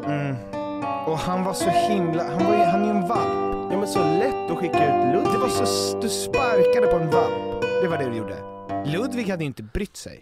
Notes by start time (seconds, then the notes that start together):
0.03 G2
0.53 D4
0.82 G2 C#4
1.33 B3
1.60 G2 F4
2.13 B3
2.39 G2 E4
2.50 F4
3.15 G2 G4
3.70 D4
3.95 G2 G4
4.48 B3
4.73 G2 F4
5.25 G4
5.55 G2
6.33 G2 B4
6.85 F4
7.12 G2 A#4
7.62 B4
7.90 G2
8.69 G2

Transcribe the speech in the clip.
Mm. Och han var så himla, han var ju, han är ju en valp. Ja men så lätt att skicka ut Ludvig. Det var så, du sparkade på en valp. Det var det du gjorde. Ludvig hade ju inte brytt sig.